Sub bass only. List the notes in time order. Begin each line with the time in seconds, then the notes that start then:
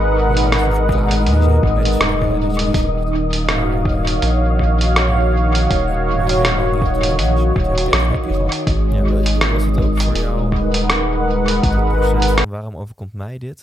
Already playing: G#1
1.26 D#2
1.63 G#1
2.00 D#1
2.74 D#1
4.22 A#1
5.71 D#1
7.18 A#1
7.56 D#1
7.92 A#1
8.30 F#1
8.67 G#1
10.14 D#1
11.63 G#1